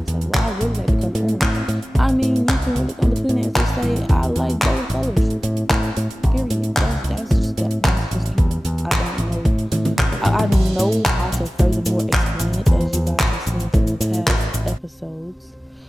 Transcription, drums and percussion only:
0.08 closed hi-hat medium
0.21 closed hi-hat soft
0.34 kick loud
0.34 clap loud
0.34 closed hi-hat medium
0.47 closed hi-hat soft
0.61 closed hi-hat loud
0.75 closed hi-hat medium
0.88 kick loud
0.88 closed hi-hat medium
1.01 closed hi-hat medium
1.15 closed hi-hat medium
1.28 closed hi-hat medium
1.41 kick loud
1.41 clap loud
1.41 closed hi-hat medium
1.55 closed hi-hat medium
1.69 closed hi-hat medium
1.82 closed hi-hat soft
1.95 kick loud
1.95 closed hi-hat medium
2.09 closed hi-hat medium
2.23 closed hi-hat loud
2.36 closed hi-hat soft
2.48 kick loud
2.48 clap loud
2.48 closed hi-hat medium
2.62 closed hi-hat medium
2.76 closed hi-hat medium
2.89 closed hi-hat medium
3.02 kick loud
3.02 closed hi-hat medium
3.16 closed hi-hat medium
3.29 closed hi-hat medium
3.43 closed hi-hat medium
3.56 kick loud
3.56 clap loud
3.56 closed hi-hat medium
3.69 closed hi-hat medium
3.82 closed hi-hat medium
3.96 closed hi-hat medium
4.09 kick loud
4.09 closed hi-hat medium
4.23 closed hi-hat medium
4.36 closed hi-hat medium
4.50 closed hi-hat medium
4.62 kick loud
4.62 clap loud
4.62 closed hi-hat medium
4.77 closed hi-hat medium
4.90 closed hi-hat medium
5.03 closed hi-hat medium
5.17 kick loud
5.17 closed hi-hat medium
5.30 closed hi-hat medium
5.43 closed hi-hat loud
5.57 closed hi-hat medium
5.70 kick loud
5.70 clap loud
5.70 closed hi-hat medium
5.83 closed hi-hat medium
5.96 closed hi-hat medium
6.11 closed hi-hat medium
6.23 kick loud
6.23 closed hi-hat medium
6.37 closed hi-hat medium
6.50 closed hi-hat medium
6.64 closed hi-hat soft
6.77 kick loud
6.77 clap loud
6.77 closed hi-hat medium
6.91 closed hi-hat medium
7.04 closed hi-hat medium
7.17 closed hi-hat medium
7.31 kick loud
7.31 closed hi-hat medium
7.43 closed hi-hat medium
7.57 closed hi-hat loud
7.71 closed hi-hat medium
7.84 kick loud
7.84 clap loud
7.84 closed hi-hat medium
7.97 closed hi-hat medium
8.11 closed hi-hat medium
8.26 closed hi-hat medium
8.38 kick loud
8.38 closed hi-hat medium
8.51 closed hi-hat medium
8.65 closed hi-hat loud
8.78 closed hi-hat medium
8.92 kick loud
8.92 clap loud
8.92 closed hi-hat medium
9.06 closed hi-hat medium
9.18 closed hi-hat medium
9.32 closed hi-hat medium
9.45 kick loud
9.45 closed hi-hat medium
9.59 closed hi-hat medium
9.72 closed hi-hat loud
9.72 high tom medium
9.85 closed hi-hat soft
9.85 high tom medium
9.99 kick loud
9.99 clap loud
9.99 closed hi-hat medium
9.99 mid tom medium
10.12 closed hi-hat medium
10.12 mid tom medium
10.25 closed hi-hat loud
10.25 mid tom medium
10.39 closed hi-hat medium
10.39 mid tom medium
10.52 kick loud
10.52 closed hi-hat medium
10.52 crash loud
10.52 cabasa medium
10.65 closed hi-hat medium
10.79 closed hi-hat loud
10.79 cabasa medium
10.92 closed hi-hat medium
10.92 cabasa soft
11.06 kick loud
11.06 clap loud
11.06 closed hi-hat medium
11.06 cabasa medium
11.19 closed hi-hat medium
11.32 closed hi-hat loud
11.32 cabasa medium
11.45 closed hi-hat medium
11.45 cabasa soft
11.59 kick loud
11.59 closed hi-hat medium
11.59 cabasa medium
11.72 closed hi-hat medium
11.72 cabasa soft
11.86 closed hi-hat loud
11.86 cabasa medium
11.99 closed hi-hat medium
11.99 cabasa soft
12.12 kick loud
12.12 clap loud
12.12 closed hi-hat medium
12.12 cabasa medium
12.26 closed hi-hat medium
12.39 closed hi-hat loud
12.39 cabasa medium
12.53 closed hi-hat medium
12.53 cabasa medium
12.66 kick loud
12.66 closed hi-hat medium
12.66 cabasa medium
12.81 closed hi-hat medium
12.93 closed hi-hat medium
12.93 cabasa medium
13.07 closed hi-hat medium
13.07 cabasa soft
13.20 kick loud
13.20 clap loud
13.20 closed hi-hat medium
13.20 cabasa medium
13.33 closed hi-hat medium
13.47 closed hi-hat medium
13.47 cabasa medium
13.60 closed hi-hat medium
13.60 cabasa medium
13.74 kick loud
13.74 closed hi-hat medium
13.74 cabasa medium
13.87 closed hi-hat medium
13.87 cabasa soft
14.01 closed hi-hat loud
14.01 cabasa medium
14.13 closed hi-hat medium
14.13 cabasa soft
14.27 kick loud
14.27 clap loud
14.27 closed hi-hat medium
14.27 cabasa soft
14.41 closed hi-hat medium
14.54 closed hi-hat loud
14.54 cabasa medium
14.68 closed hi-hat medium
14.68 cabasa soft

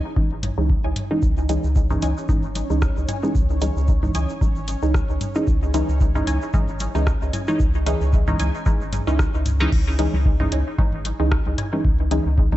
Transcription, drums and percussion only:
0.16 kick loud
0.16 high conga soft
0.43 closed hi-hat medium
0.43 mid tom medium
0.43 high conga medium
0.69 kick loud
0.69 high conga medium
0.96 closed hi-hat medium
0.96 mid tom medium
0.96 high conga soft
1.22 kick loud
1.22 high conga medium
1.22 shaker soft
1.37 shaker soft
1.49 closed hi-hat medium
1.49 high conga soft
1.49 shaker medium
1.64 shaker soft
1.76 kick loud
1.76 high conga medium
1.76 shaker soft
1.90 mid tom medium
1.90 shaker soft
2.02 closed hi-hat medium
2.02 high conga medium
2.02 shaker medium
2.18 shaker soft
2.29 kick loud
2.29 mid tom medium
2.29 high conga soft
2.29 shaker medium
2.43 shaker soft
2.55 closed hi-hat medium
2.55 high conga medium
2.55 shaker medium
2.70 shaker soft
2.82 kick loud
2.82 cross-stick medium
2.82 high conga medium
2.82 shaker medium
2.97 shaker soft
3.08 closed hi-hat medium
3.08 mid tom medium
3.08 high conga soft
3.08 shaker medium
3.23 shaker soft
3.35 kick loud
3.35 high conga medium
3.35 shaker medium
3.50 shaker soft
3.61 closed hi-hat medium
3.61 high conga medium
3.61 shaker medium
3.77 shaker soft
3.88 kick loud
3.88 high conga soft
3.88 shaker soft
4.03 mid tom medium
4.03 shaker soft
4.15 closed hi-hat medium
4.15 high conga medium
4.15 shaker medium
4.29 shaker soft
4.41 kick loud
4.41 high conga medium
4.41 shaker medium
4.56 shaker soft
4.68 closed hi-hat medium
4.68 high conga soft
4.68 shaker medium
4.82 shaker soft
4.94 kick loud
4.94 cross-stick medium
4.94 high conga medium
4.94 shaker soft
5.10 shaker soft
5.21 closed hi-hat medium
5.21 mid tom medium
5.21 high conga medium
5.21 shaker medium
5.35 shaker soft
5.47 kick loud
5.47 high conga soft
5.47 shaker soft
5.63 shaker soft
5.74 closed hi-hat medium
5.74 high conga medium
5.74 shaker medium
5.89 shaker soft
6.00 kick loud
6.00 high conga medium
6.00 shaker soft
6.15 mid tom medium
6.15 shaker soft
6.27 closed hi-hat medium
6.27 high conga soft
6.27 shaker medium
6.42 shaker soft
6.53 kick loud
6.53 mid tom medium
6.53 high conga medium
6.53 shaker soft
6.68 shaker soft
6.80 closed hi-hat medium
6.80 high conga medium
6.80 shaker medium
6.95 shaker soft
7.07 kick loud
7.07 cross-stick medium
7.07 high conga soft
7.07 shaker soft
7.22 shaker soft
7.33 closed hi-hat medium
7.33 mid tom medium
7.33 high conga medium
7.33 shaker medium
7.47 shaker soft
7.60 kick loud
7.60 high conga medium
7.60 shaker soft
7.74 shaker soft
7.86 closed hi-hat medium
7.86 high conga soft
7.86 shaker medium
8.01 shaker soft
8.13 kick loud
8.13 high conga medium
8.13 shaker soft
8.28 mid tom medium
8.28 shaker soft
8.39 closed hi-hat medium
8.39 high conga medium
8.39 shaker medium
8.55 shaker soft
8.66 kick loud
8.66 high conga soft
8.66 shaker medium
8.81 shaker soft
8.93 closed hi-hat medium
8.93 mid tom medium
8.93 high conga medium
8.93 shaker medium
9.07 shaker soft
9.19 kick loud
9.19 cross-stick medium
9.19 high conga medium
9.19 shaker soft
9.34 shaker soft
9.46 closed hi-hat medium
9.46 mid tom medium
9.46 high conga soft
9.46 shaker medium
9.60 shaker soft
9.72 kick loud
9.72 crash loud
9.72 high conga soft
9.99 closed hi-hat medium
10.13 high conga medium
10.25 kick loud
10.40 mid tom medium
10.40 high conga soft
10.52 closed hi-hat medium
10.78 kick loud
10.78 mid tom medium
10.78 high conga medium
11.05 closed hi-hat medium
11.05 high conga soft
11.32 kick loud
11.32 cross-stick medium
11.46 high conga medium
11.58 closed hi-hat medium
11.58 mid tom medium
11.73 high conga soft
11.85 kick loud
12.11 closed hi-hat medium
12.11 high conga medium
12.38 kick loud
12.38 high conga soft
12.52 mid tom medium

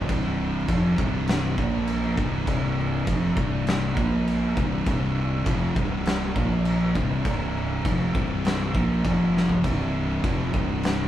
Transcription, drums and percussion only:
0.09 kick loud
0.09 crash medium
0.68 kick loud
0.68 crash medium
0.98 kick loud
1.27 snare loud
1.27 crash medium
1.58 kick loud
1.87 crash medium
2.17 kick loud
2.47 kick loud
2.47 crash medium
3.07 kick loud
3.07 crash medium
3.37 kick loud
3.67 snare loud
3.67 crash medium
3.97 kick loud
4.27 crash medium
4.57 kick loud
4.86 kick loud
4.86 crash medium
5.46 kick loud
5.46 crash medium
5.76 kick loud
6.06 snare loud
6.06 crash medium
6.36 kick loud
6.65 crash medium
6.95 kick loud
7.25 kick loud
7.25 crash medium
7.85 kick loud
7.85 crash medium
8.15 kick loud
8.45 snare loud
8.45 crash medium
8.75 kick loud
9.05 kick loud
9.05 crash medium
9.37 snare medium
9.49 floor tom medium
9.64 kick loud
9.64 crash medium
10.24 kick loud
10.24 crash medium
10.54 kick loud
10.83 snare loud
10.83 crash medium

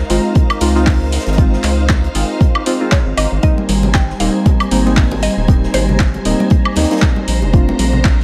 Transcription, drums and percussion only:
0.10 closed hi-hat medium
0.10 open hi-hat loud
0.35 kick loud
0.35 closed hi-hat medium
0.50 closed hi-hat soft
0.50 high woodblock medium
0.61 closed hi-hat medium
0.61 open hi-hat loud
0.75 snare medium
0.86 kick loud
0.86 snare loud
0.86 clap loud
0.86 open hi-hat medium
1.12 snare loud
1.12 closed hi-hat medium
1.12 open hi-hat loud
1.20 snare loud
1.20 closed hi-hat medium
1.26 snare medium
1.26 closed hi-hat medium
1.32 snare medium
1.32 closed hi-hat medium
1.38 kick loud
1.38 closed hi-hat loud
1.53 snare medium
1.64 clap medium
1.64 closed hi-hat medium
1.64 open hi-hat loud
1.89 kick loud
1.89 snare loud
1.89 clap loud
1.89 closed hi-hat medium
2.04 closed hi-hat soft
2.15 closed hi-hat medium
2.15 open hi-hat loud
2.41 kick loud
2.41 closed hi-hat medium
2.55 high woodblock medium
2.66 closed hi-hat medium
2.66 open hi-hat loud
2.92 kick loud
2.92 snare loud
2.92 clap loud
2.92 closed hi-hat medium
3.18 closed hi-hat medium
3.18 open hi-hat loud
3.18 high woodblock medium
3.43 kick loud
3.43 closed hi-hat loud
3.58 muted conga medium
3.69 closed hi-hat medium
3.69 open hi-hat loud
3.69 high conga loud
3.83 muted conga medium
3.83 low conga medium
3.94 kick loud
3.94 snare loud
3.94 clap loud
3.94 closed hi-hat medium
4.10 snare soft
4.20 closed hi-hat medium
4.20 open hi-hat loud
4.20 muted conga medium
4.46 kick loud
4.46 closed hi-hat medium
4.46 muted conga medium
4.46 high conga medium
4.60 closed hi-hat soft
4.60 high woodblock medium
4.71 closed hi-hat medium
4.71 open hi-hat loud
4.85 snare medium
4.85 muted conga medium
4.97 kick loud
4.97 snare loud
4.97 clap loud
4.97 open hi-hat medium
5.11 muted conga medium
5.11 high conga medium
5.23 closed hi-hat medium
5.23 open hi-hat loud
5.48 kick loud
5.48 closed hi-hat loud
5.48 muted conga medium
5.63 snare soft
5.74 closed hi-hat medium
5.74 open hi-hat loud
5.74 muted conga medium
5.74 high conga medium
5.89 low conga medium
5.99 kick loud
5.99 snare loud
5.99 clap loud
5.99 closed hi-hat medium
6.14 closed hi-hat soft
6.14 muted conga medium
6.25 closed hi-hat medium
6.25 open hi-hat loud
6.40 muted conga medium
6.50 kick loud
6.50 closed hi-hat medium
6.50 high conga medium
6.65 high woodblock medium
6.76 snare medium
6.76 closed hi-hat medium
6.76 open hi-hat loud
6.76 muted conga medium
6.84 snare medium
6.84 closed hi-hat medium
6.91 snare medium
6.91 closed hi-hat medium
6.97 snare medium
6.97 closed hi-hat medium
7.02 kick loud
7.02 snare loud
7.02 clap loud
7.02 muted conga medium
7.16 high conga loud
7.28 closed hi-hat medium
7.28 open hi-hat loud
7.42 muted conga soft
7.53 kick loud
7.53 closed hi-hat medium
7.69 muted conga medium
7.79 closed hi-hat medium
7.79 open hi-hat loud
7.79 high conga medium
7.93 low conga medium
8.04 kick loud
8.04 snare loud
8.04 clap loud
8.04 closed hi-hat medium
8.04 muted conga medium
8.20 snare soft

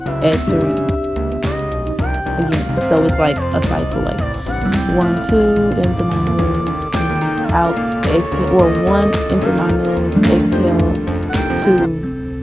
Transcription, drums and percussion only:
0.06 closed hi-hat medium
0.21 closed hi-hat soft
0.33 kick loud
0.33 snare loud
0.33 clap medium
0.33 closed hi-hat medium
0.49 closed hi-hat soft
0.61 closed hi-hat medium
0.77 closed hi-hat medium
0.89 kick loud
0.89 closed hi-hat loud
1.04 closed hi-hat medium
1.16 closed hi-hat medium
1.32 closed hi-hat soft
1.43 kick loud
1.43 snare loud
1.43 clap medium
1.43 closed hi-hat loud
1.59 closed hi-hat medium
1.72 closed hi-hat medium
1.87 closed hi-hat soft
1.99 kick loud
1.99 closed hi-hat loud
2.14 closed hi-hat medium
2.27 closed hi-hat medium
2.42 closed hi-hat soft
2.53 kick loud
2.53 snare loud
2.53 clap medium
2.53 closed hi-hat medium
2.69 closed hi-hat soft
2.81 closed hi-hat medium
2.97 closed hi-hat medium
3.09 kick loud
3.09 closed hi-hat loud
3.24 closed hi-hat medium
3.36 closed hi-hat medium
3.52 closed hi-hat soft
3.63 kick loud
3.63 snare loud
3.63 clap medium
3.63 closed hi-hat loud
3.79 closed hi-hat medium
3.91 closed hi-hat medium
4.07 closed hi-hat soft
4.18 kick loud
4.18 closed hi-hat loud
4.34 closed hi-hat medium
4.46 closed hi-hat medium
4.62 closed hi-hat soft
4.73 kick loud
4.73 snare loud
4.73 clap medium
4.73 closed hi-hat medium
4.89 closed hi-hat soft
5.01 closed hi-hat medium
5.17 closed hi-hat medium
5.29 kick loud
5.29 closed hi-hat loud
5.29 high tom medium
5.44 closed hi-hat soft
5.44 high tom soft
5.56 closed hi-hat medium
5.56 mid tom medium
5.72 closed hi-hat soft
5.72 mid tom medium
5.83 kick loud
5.83 closed hi-hat loud
5.83 mid tom medium
5.99 closed hi-hat medium
5.99 mid tom medium
6.12 floor tom medium
6.12 open hi-hat medium
6.27 closed hi-hat soft
6.27 floor tom medium
6.39 kick loud
6.39 closed hi-hat loud
6.54 closed hi-hat medium
6.67 closed hi-hat medium
6.82 closed hi-hat medium
6.94 kick loud
6.94 snare loud
6.94 clap medium
6.94 closed hi-hat medium
7.10 closed hi-hat soft
7.21 closed hi-hat medium
7.38 closed hi-hat medium
7.49 kick loud
7.49 closed hi-hat loud
7.65 closed hi-hat medium
7.77 closed hi-hat medium
7.92 closed hi-hat soft
8.04 kick loud
8.04 snare loud
8.04 clap loud
8.04 closed hi-hat loud
8.20 closed hi-hat medium
8.32 closed hi-hat medium
8.47 closed hi-hat medium
8.59 kick loud
8.59 closed hi-hat loud
8.75 closed hi-hat medium
8.87 closed hi-hat medium
9.02 closed hi-hat soft
9.14 kick loud
9.14 snare loud
9.14 clap medium
9.14 closed hi-hat medium
9.30 closed hi-hat soft
9.42 closed hi-hat medium
9.58 closed hi-hat medium
9.70 kick loud
9.70 closed hi-hat loud
9.85 closed hi-hat medium
9.97 closed hi-hat medium
10.12 closed hi-hat medium
10.24 kick loud
10.24 snare loud
10.24 clap loud
10.24 closed hi-hat loud
10.40 closed hi-hat medium
10.52 closed hi-hat medium
10.68 closed hi-hat medium
10.80 kick loud
10.80 closed hi-hat loud
10.95 closed hi-hat medium
11.07 closed hi-hat medium
11.23 closed hi-hat soft
11.34 kick loud
11.34 snare loud
11.34 clap medium
11.34 closed hi-hat medium
11.50 closed hi-hat soft
11.62 closed hi-hat medium
11.78 closed hi-hat medium

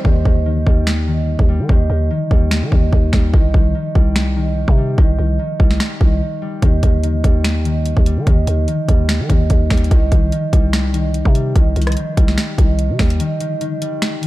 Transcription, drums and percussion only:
0.05 kick loud
0.25 kick medium
0.67 kick loud
0.87 finger snap medium
0.87 snare loud
1.39 kick loud
1.69 kick loud
2.31 kick loud
2.51 finger snap medium
2.51 snare loud
2.72 kick medium
2.93 kick medium
3.13 finger snap medium
3.13 kick medium
3.13 snare medium
3.34 kick loud
3.54 kick loud
3.95 kick loud
4.16 finger snap medium
4.16 snare loud
4.68 kick loud
4.98 kick loud
5.60 kick loud
5.71 snare medium
5.80 finger snap medium
5.80 snare loud
6.01 kick medium
6.62 kick loud
6.62 closed hi-hat medium
6.83 kick loud
6.83 closed hi-hat medium
7.04 closed hi-hat medium
7.24 kick loud
7.24 closed hi-hat medium
7.44 finger snap medium
7.44 snare loud
7.44 closed hi-hat medium
7.65 closed hi-hat medium
7.86 closed hi-hat medium
7.97 kick loud
8.06 closed hi-hat medium
8.27 kick loud
8.27 closed hi-hat medium
8.47 closed hi-hat medium
8.68 closed hi-hat medium
8.89 kick loud
8.89 closed hi-hat medium
9.09 finger snap loud
9.09 snare loud
9.09 closed hi-hat medium
9.30 kick medium
9.30 closed hi-hat medium
9.50 kick medium
9.50 closed hi-hat medium
9.70 finger snap medium
9.70 kick medium
9.70 snare medium
9.70 closed hi-hat medium
9.70 open hi-hat medium
9.77 closed hi-hat medium
9.84 closed hi-hat medium
9.91 kick loud
9.91 closed hi-hat medium
10.12 kick medium
10.12 closed hi-hat medium
10.32 closed hi-hat medium
10.53 kick loud
10.53 closed hi-hat medium
10.73 finger snap medium
10.73 snare loud
10.73 closed hi-hat medium
10.94 closed hi-hat medium
11.14 closed hi-hat medium
11.25 kick loud
11.35 closed hi-hat medium
11.56 kick loud
11.56 closed hi-hat medium
11.76 closed hi-hat soft
11.82 closed hi-hat medium
11.87 cross-stick loud
11.87 closed hi-hat medium
11.92 closed hi-hat medium
11.97 closed hi-hat medium
12.17 kick loud
12.17 closed hi-hat medium
12.28 snare medium
12.38 finger snap medium
12.38 snare loud
12.38 closed hi-hat medium
12.58 kick loud
12.58 closed hi-hat medium
12.79 closed hi-hat medium
12.99 finger snap medium
12.99 kick loud
12.99 snare medium
12.99 closed hi-hat soft
12.99 open hi-hat medium
13.10 closed hi-hat medium
13.20 closed hi-hat medium
13.41 closed hi-hat medium
13.61 closed hi-hat medium
13.82 closed hi-hat medium
14.02 finger snap medium
14.02 snare loud
14.02 closed hi-hat medium
14.23 closed hi-hat medium

